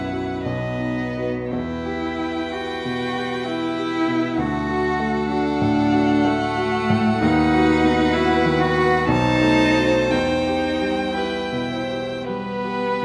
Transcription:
Already playing: B1 F#2 B3 E4 F#4 B4 F#5
0.12 F#4
0.45 B1 B3 D#5
0.79 D#4
1.17 F#4 B4
1.51 E2 E4 B4 G5
1.85 G4
2.20 E4
2.52 F#4 G4
2.85 B2
3.16 G4
3.44 E4
3.77 G4
4.08 B2
4.37 D2 F#4 A4 F#5
4.68 F#4
5.00 A3
5.29 D4 F#4
5.62 A2
5.93 F#4
6.25 A3
6.57 F#4
6.90 A2
7.21 D#2 D#4 B4
7.54 F#4
7.84 B3
8.13 E4 F#4
8.45 D#3
8.59 F#4
8.75 F#4
9.06 B1 D#4 C5 A5
9.42 A3
9.77 F#4 C5
10.09 E2 D#4 G5
10.47 G4
10.81 G3
11.13 E4 G4 B4
11.52 B2
11.72 C5
11.90 G4
12.25 G3 B3 B4
12.65 G4

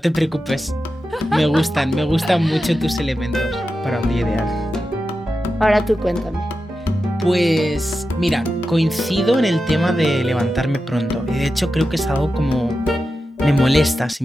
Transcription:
0.14 G1, high bongo, high conga
0.32 D4 D5, high conga
0.49 high bongo, high conga
0.67 D2 C4 C5, high conga
0.85 high bongo, high conga
1.03 G4 G5, high conga
1.20 F2, high bongo, low bongo, high conga
1.39 C4 C5, high conga
1.56 G#3 G#4, high bongo, high conga
1.74 high bongo, high conga
1.92 C4 C5, high bongo, high conga
2.09 G#2 G#3 G#4, high bongo, high conga
2.28 high bongo, high conga
2.45 D2 D#4 D#5, high conga
2.62 C2, high bongo, low bongo, high conga
2.81 G4 G5, high bongo, high conga
2.98 high bongo, high conga
3.16 A#3 A#4 C5, high conga
3.33 G3 C5, high bongo, high conga
3.50 G2 G3 G4 A#4 G5, high conga
3.63 D3 F#4
3.68 D#3 G4, high bongo, high conga
3.87 A#3 A#4 C5, high conga
4.03 A#1 D3 F4, high bongo, low bongo, high conga
4.22 A#2 G#3 D#4 G#4 G#5, high conga
4.39 G#3 G#4 G#5, high bongo, high conga
4.56 high bongo, high conga
4.74 C#4 C#5 F5, high bongo, high conga
4.91 A1 G3 G4 G5, high bongo, high conga
5.09 high bongo, high conga
5.26 A1 C#4 C#5 E5, high conga
5.44 G#1, high bongo, low bongo, high conga
5.62 G#3 G#4 G#5, high bongo, high conga
5.80 high bongo, high conga
5.98 C4 C5 D#5, high conga
6.16 high bongo, high conga
6.33 D#2 G#3 G#4 G#5, high conga
6.51 high bongo, high conga
6.69 C4 C5 D#5, high conga
6.86 G2, high bongo, low bongo, high conga
7.03 G3 G4 G5, high conga
7.22 G3 G4 G5, high bongo, high conga
7.39 high bongo, high conga
7.57 A#3 A#4 D5, high bongo, high conga
7.74 C2 G3 G4 G5, high bongo, high conga
7.92 high bongo, high conga
8.09 E2 A#3 A#4 C5, high bongo, high conga
8.27 F2, low bongo, high conga
8.45 F3 F4 F5, low bongo, high conga
8.63 high bongo
8.80 A3 A4 C5, high conga
8.97 G3 B4, high bongo, high conga
9.15 A2 F3 B3 F4 D5 F5, high conga
9.33 A3 C5, high bongo, high conga
9.51 A3 A4 C5, high conga
9.69 G2, high bongo, low bongo, high conga
9.87 F3 F4 F5, high conga
10.04 F3 G3 F4 A#4 F5, high bongo
10.22 G3 B4, high bongo, high conga
10.40 B3 B4 D#5, high bongo, high conga
10.57 B2 F3 F4 F5, high bongo, high conga
10.75 high bongo, high conga
10.93 B3 B4 D#5, high conga
11.09 C2, high bongo, low bongo, high conga
11.28 G3 G4 G5, high bongo, high conga
11.46 high bongo, high conga
11.63 A#3 A#4 C5, high conga
11.81 high bongo, high conga
11.98 C2 G3 G4 G5, high conga
12.16 high bongo, high conga
12.33 A#3 A#4 C5, high conga
12.50 D#2, high bongo, low bongo, high conga
12.68 G3 G4 G5, high conga
12.86 D#2 G3 D#4 G4 A#4, low bongo, high conga
13.39 D#2 G3 D#4 G4 A#4, low bongo, high conga
13.57 D#2 G3 D#4 G4 A#4, low bongo, high conga
13.75 D#2 G3 D#4 G4 A#4, low bongo, high conga

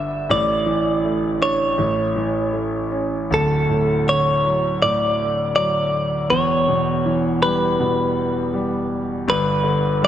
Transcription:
Already playing: G1 G2 D3 B3 D4 E5
0.29 A1 A2 D5
0.66 E3
1.04 A3
1.41 D4 C#5
1.78 A1 A2
2.16 E3
2.53 A3
2.92 C#4
3.30 D1 D2 A4
3.68 A2
4.06 D3 C#5
4.44 F#3
4.82 A2 D5
5.55 F#3 D5
6.30 E1 E2 C#5
6.68 B2
7.06 E3
7.43 G3 B4
7.80 B2
8.54 G3
9.28 G1 G2 B4
9.63 D3
10.02 G3 D5

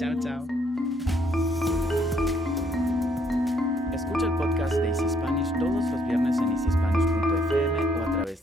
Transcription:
Already playing: E2 B3
0.50 B3
0.78 C#4
1.04 E2 E3 B3 D#4
1.34 E4
1.62 E4
1.90 G#4
2.18 E4
2.46 C#4
2.74 B3
3.30 B3
3.58 C#4
3.87 E2
4.15 E4
4.43 E4
4.71 G#4
4.99 E4
5.28 C#4
5.55 B3
6.10 B3
6.38 C#4
6.67 E2 E3 G#4
6.95 E4
7.23 E4
7.51 G#4
7.79 E4
8.07 C#4

